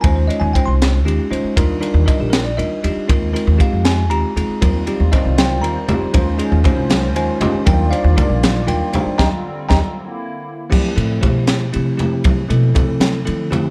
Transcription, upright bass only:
0.04 0.28 D#2 medium
0.41 0.53 D#2 loud
0.67 1.05 C2 medium
1.05 1.17 D#2 medium
1.31 1.43 D#2 medium
1.44 muted upright bass stroke soft
1.58 1.81 D#2 medium
1.94 2.06 D#2 loud
2.20 2.59 A#1 medium
2.58 2.70 D#2 medium
2.84 2.95 D#2 medium
2.96 muted upright bass stroke soft
3.10 3.33 D#2 loud
3.47 3.59 D#2 loud
3.73 4.10 F2 medium
4.10 4.22 D#2 medium
4.36 4.48 D#2 medium
4.49 muted upright bass stroke soft
4.62 4.86 D#2 loud
5.00 5.12 D#2 loud
5.25 5.63 C2 medium
5.63 5.75 D#2 medium
5.89 6.01 D#2 medium
6.02 muted upright bass stroke soft
6.15 6.39 D#2 medium
6.52 6.64 D#2 loud
6.76 7.14 C2 medium
7.14 7.27 D#2 medium
7.40 7.53 D#2 medium
7.54 muted upright bass stroke soft
7.67 7.91 D#2 medium
8.04 8.17 D#2 loud
8.29 8.69 A#1 medium
8.68 8.80 D#2 medium
8.94 9.05 D#2 medium
9.06 muted upright bass stroke soft
9.19 9.29 D#2 medium
9.71 9.80 D#2 medium
10.97 11.22 A2 medium
11.25 11.71 B2 medium
11.76 12.47 C3 medium
12.50 12.75 B2 medium
12.78 13.24 C3 medium
13.28 13.71 D3 medium

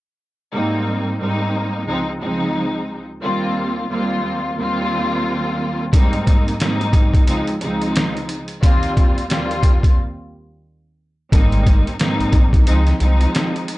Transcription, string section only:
0.54 1.16 G#2 loud
0.54 1.16 G3 medium
0.54 1.17 A#3 medium
0.54 1.17 C4 medium
0.54 1.17 D#4 loud
1.21 1.88 G#2 loud
1.21 1.88 G3 medium
1.21 1.89 A#3 medium
1.21 1.87 C4 medium
1.21 1.87 D#4 loud
1.88 2.10 C#2 medium
1.88 2.10 F3 medium
1.88 2.10 G#3 medium
1.88 2.10 C4 medium
1.88 2.10 D#4 loud
2.21 3.01 C#2 loud
2.21 3.01 F3 medium
2.21 3.01 G#3 medium
2.21 3.01 C4 medium
2.21 3.01 D#4 loud
3.23 3.86 D#2 medium
3.23 3.86 G3 medium
3.23 3.86 A#3 medium
3.23 3.86 C4 medium
3.23 3.86 F4 loud
3.90 4.53 D#2 medium
3.90 4.53 G3 medium
3.90 4.53 A#3 medium
3.90 4.54 C4 medium
3.90 4.54 F4 loud
4.58 5.84 D#2 loud
4.58 5.84 G3 loud
4.58 5.84 A#3 medium
4.58 5.84 C4 medium
4.58 5.84 F4 loud
5.93 6.56 G#2 loud
5.93 6.56 G3 medium
5.93 6.56 A#3 medium
5.93 6.56 C4 medium
5.93 6.56 D#4 loud
6.61 7.28 G#2 loud
6.61 7.28 G3 medium
6.61 7.28 A#3 medium
6.61 7.26 C4 medium
6.61 7.26 D#4 loud
7.27 7.50 C#2 medium
7.27 7.50 F3 loud
7.27 7.50 G#3 medium
7.27 7.50 C4 medium
7.27 7.50 D#4 loud
7.61 8.40 C#2 loud
7.61 8.40 F3 medium
7.61 8.40 G#3 medium
7.61 8.40 C4 medium
7.61 8.40 D#4 loud
8.62 9.25 D#2 loud
8.62 9.25 G3 medium
8.62 9.25 A#3 medium
8.62 9.25 C4 medium
8.62 9.26 F4 loud
9.30 9.93 D#2 medium
9.30 9.93 G3 medium
9.30 9.93 A#3 medium
9.30 9.93 C4 medium
9.30 9.93 F4 loud
11.32 11.95 G#2 loud
11.32 11.95 G3 medium
11.32 11.95 A#3 medium
11.32 11.95 C4 medium
11.32 11.96 D#4 loud
12.00 12.67 G#2 loud
12.00 12.67 G3 medium
12.00 12.67 A#3 medium
12.00 12.66 C4 medium
12.00 12.66 D#4 loud
12.66 12.89 C#2 medium
12.66 12.89 F3 medium
12.66 12.89 G#3 medium
12.66 12.89 C4 medium
12.66 12.89 D#4 loud
13.00 13.78 F3 medium
13.00 13.78 G#3 medium
13.00 13.78 C4 medium
13.00 13.78 D#4 loud

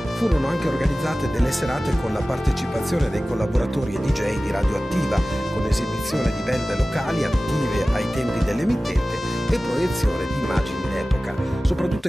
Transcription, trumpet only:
0.06 0.34 D5 loud
0.33 0.86 C5 loud
0.87 1.42 C5 loud
1.41 1.95 A4 medium
1.94 2.20 G4 medium
2.20 3.24 G4 medium
4.09 4.59 A#4 medium
4.63 5.67 C5 loud
5.70 6.12 C5 loud
6.11 6.51 E5 loud
6.52 7.07 E5 loud
7.05 7.34 D5 loud
7.33 7.88 C5 loud
7.87 8.16 D5 loud
8.14 8.55 E5 medium
8.85 8.90 D5 loud
8.97 9.53 C5 loud
9.52 10.07 A#4 loud
10.05 11.66 C5 medium

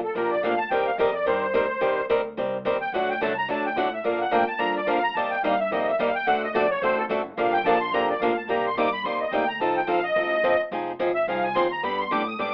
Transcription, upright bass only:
0.04 muted upright bass stroke soft
0.15 0.42 A#1 medium
0.43 0.70 D2 medium
0.70 0.97 D#2 medium
0.98 1.25 F2 medium
1.27 1.54 G2 medium
1.54 1.81 D2 medium
1.82 2.09 D#2 medium
2.09 2.37 D2 medium
2.38 2.64 C2 medium
2.65 2.92 D#2 medium
2.92 3.20 D2 medium
3.21 3.48 C2 loud
3.48 3.75 D2 medium
3.76 4.03 A2 medium
4.04 4.31 A#2 medium
4.32 4.47 A2 medium
4.48 muted upright bass stroke soft
4.59 4.86 G2 medium
4.87 5.14 F2 medium
5.15 5.30 D#2 medium
5.32 muted upright bass stroke soft
5.43 5.70 G2 medium
5.71 5.98 F2 medium
5.99 6.26 D#2 medium
6.26 6.53 D2 medium
6.54 6.81 A#1 medium
6.82 7.09 A1 medium
7.09 7.36 F#1 loud
7.37 7.64 G1 medium
7.64 7.91 A#1 medium
7.92 8.19 F2 medium
8.19 8.47 D2 medium
8.48 8.74 C2 medium
8.75 9.03 G2 medium
9.04 9.31 D#2 medium
9.31 9.59 D2 medium
9.60 9.87 C2 medium
9.87 10.15 A#1 medium
10.16 10.43 A1 loud
10.44 10.59 G1 medium
10.60 muted upright bass stroke soft
10.71 10.99 F1 medium
10.99 11.26 G#1 medium
11.27 11.55 C2 medium
11.56 11.83 D#2 loud
11.83 12.10 G2 medium
12.12 12.39 A2 loud
12.39 12.53 G#2 medium

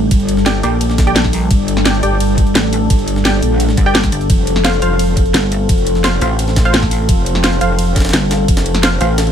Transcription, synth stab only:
0.00 0.44 G4 medium
0.00 0.44 D5 medium
0.00 0.44 G5 medium
0.46 0.51 G4 loud
0.46 0.51 D5 medium
0.46 0.51 G5 loud
0.63 0.69 G4 medium
0.63 0.69 D5 medium
0.63 0.69 G5 medium
1.07 1.15 G4 medium
1.07 1.15 D5 medium
1.07 1.15 G5 loud
1.85 1.91 G4 medium
1.85 1.91 D5 medium
1.85 1.91 G5 medium
2.03 3.23 G4 medium
2.03 3.23 D5 medium
2.03 3.23 G5 medium
3.25 3.30 G4 medium
3.25 3.30 D5 medium
3.25 3.30 G5 loud
3.86 3.94 G4 medium
3.86 3.94 D5 medium
3.86 3.94 G5 loud
4.64 4.70 F4 medium
4.64 4.70 C5 medium
4.64 4.70 F5 medium
4.82 6.02 F4 medium
4.82 6.02 C5 medium
4.82 6.02 F5 medium
6.04 6.09 F4 loud
6.04 6.09 C5 medium
6.04 6.09 F5 loud
6.22 6.27 F4 medium
6.22 6.27 C5 medium
6.22 6.27 F5 medium
6.65 6.73 F4 medium
6.65 6.73 C5 medium
6.65 6.73 F5 loud
7.44 7.49 F4 medium
7.44 7.49 C5 medium
7.44 7.49 F5 medium
7.61 8.81 F4 medium
7.61 8.81 C5 medium
7.61 8.81 F5 medium
8.83 8.88 F4 loud
8.83 8.88 C5 medium
8.83 8.88 F5 loud
9.01 9.06 F4 medium
9.01 9.06 C5 medium
9.01 9.06 F5 medium

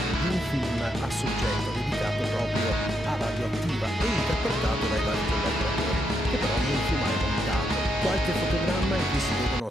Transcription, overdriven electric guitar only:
0.00 0.10 C#2 medium
0.00 0.11 G#2 medium
0.00 0.11 C#3 loud
0.13 0.27 C#2 loud
0.13 0.27 G#2 loud
0.13 0.27 C#3 loud
1.27 1.40 G#2 medium
1.27 1.40 D#3 loud
1.27 1.40 G#3 loud
1.42 1.55 G#2 medium
1.42 1.56 D#3 medium
1.42 1.56 G#3 loud
2.55 2.68 G#2 loud
2.55 2.69 D#3 loud
2.55 2.69 G#3 loud
2.71 2.84 G#2 medium
2.71 2.85 D#3 loud
2.71 2.85 G#3 loud
4.00 5.27 C#2 medium
4.00 5.29 G#2 loud
4.00 5.29 C#3 loud
4.00 5.31 G#3 loud
4.00 5.30 E4 loud
5.28 6.40 C#2 loud
5.28 6.40 G#2 loud
5.28 6.41 C#3 loud
5.28 6.43 G#3 loud
5.28 6.42 E4 loud
6.41 7.68 G#2 loud
6.41 7.69 D#3 loud
6.41 7.69 G#3 loud
6.41 7.70 C4 loud
6.41 7.70 D#4 loud
6.41 7.70 G#4 loud
7.69 8.97 G#2 medium
7.69 8.97 D#3 medium
7.69 8.97 G#3 medium
7.69 8.98 C4 loud
7.69 8.98 D#4 medium
7.69 8.98 G#4 loud
8.98 9.60 F#2 loud
8.98 9.60 C#3 loud
8.98 9.60 F#3 medium
8.98 9.60 A3 loud
8.98 9.60 C#4 loud
8.98 9.60 F#4 loud

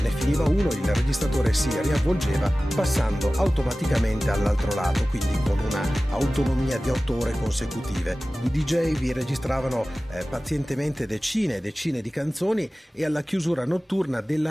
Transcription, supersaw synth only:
1.46 2.11 D#3 medium
1.46 2.11 D#4 loud
2.21 2.86 D3 medium
2.21 2.86 D4 loud
5.46 6.11 D3 medium
5.46 6.11 D4 loud
6.21 6.86 C3 medium
6.21 6.86 C4 loud
9.46 10.11 C3 medium
9.46 10.11 C4 loud
10.21 10.86 D3 medium
10.21 10.86 D4 loud

